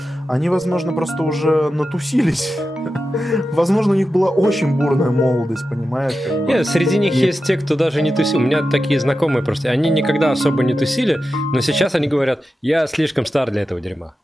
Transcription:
0.00 0.21 C#3 medium
0.52 0.77 A#4 medium
0.52 0.77 C#5 soft
0.71 0.95 D#4 medium
0.71 0.96 D#5 medium
0.90 1.14 A#3 medium
1.08 1.33 C#3 medium
1.08 1.33 C#4 medium
1.08 1.33 F5 medium
1.27 1.44 A#4 medium
1.46 1.70 A#4 medium
1.83 2.07 C#3 medium
2.39 2.63 A#4 medium
2.39 2.63 C#5 medium
2.58 2.82 D#4 medium
2.58 2.82 D#5 medium
2.76 3.01 A#3 medium
2.95 3.19 C#3 soft
2.95 3.19 C#4 medium
2.95 3.19 F5 medium
3.14 3.31 A#4 medium
3.32 3.56 A#4 medium
3.69 3.94 C#3 medium
4.25 4.50 A#4 medium
4.25 4.49 C#5 medium
4.43 4.68 D#4 medium
4.43 4.68 D#5 medium
4.62 4.87 A#3 medium
4.81 5.05 C#3 medium
4.81 5.05 C#4 medium
4.81 5.05 F5 medium
4.99 5.16 A#4 medium
5.18 5.43 A#4 medium
5.56 5.80 C#3 medium
6.11 6.36 A#4 medium
6.11 6.36 C#5 medium
6.30 6.54 D#4 medium
6.30 6.54 D#5 medium
6.49 6.73 A#3 medium
6.67 6.92 C#3 medium
6.67 6.92 C#4 medium
6.67 6.92 F5 medium
6.86 7.10 A#4 medium
7.05 7.29 C5 medium
7.42 7.66 C#3 medium
7.98 8.22 G#3 medium
7.98 8.22 C#5 medium
7.98 8.22 D#5 medium
8.17 8.41 D#4 medium
8.17 8.41 G#5 medium
8.35 8.60 C#4 medium
8.54 8.78 C#3 medium
8.54 8.78 C#4 medium
8.54 8.78 C6 medium
8.73 8.90 C5 medium
8.91 9.15 C5 medium
9.28 9.53 C#3 medium
9.84 10.09 G#3 medium
9.84 10.09 C#5 medium
9.84 10.09 D#5 medium
10.03 10.27 D#4 medium
10.03 10.27 G#5 medium
10.22 10.46 C#4 medium
10.40 10.65 C#3 medium
10.40 10.64 C#4 medium
10.40 10.65 C6 medium
10.59 10.76 C5 medium
10.77 11.02 C5 medium
11.15 11.39 C#3 medium
11.33 11.58 D#4 medium
11.33 11.58 C6 medium
11.71 11.85 G#3 medium
11.71 11.85 C#5 medium
11.71 11.85 D#5 medium

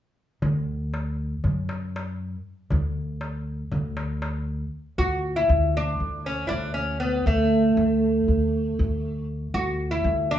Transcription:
0.42 1.33 D2 medium
0.42 darbuka dum medium
0.94 darbuka tek soft
1.44 2.34 F#2 medium
1.44 darbuka dum medium
1.69 darbuka tek soft
1.96 darbuka tek medium
2.70 3.62 D2 medium
2.70 darbuka dum medium
3.21 darbuka tek medium
3.72 4.62 D2 medium
3.72 darbuka dum medium
3.97 darbuka tek medium
4.22 darbuka tek medium
4.98 5.44 D2 medium
4.98 5.36 F#4 medium
5.36 5.76 E4 medium
5.49 5.94 D2 medium
5.77 6.23 D4 medium
6.00 6.45 D2 medium
6.26 6.45 C#4 medium
6.47 7.18 D2 medium
6.47 6.73 D4 medium
6.47 6.52 E4 medium
6.74 6.99 C#4 medium
7.00 7.26 B3 medium
7.26 7.71 D2 medium
7.26 9.25 A3 medium
7.77 8.22 D2 medium
8.28 8.73 D2 medium
8.79 9.47 D2 medium
9.54 9.99 D2 medium
9.54 9.91 F#4 medium
9.91 10.31 E4 medium
10.04 10.38 D2 medium
10.31 10.38 D4 medium

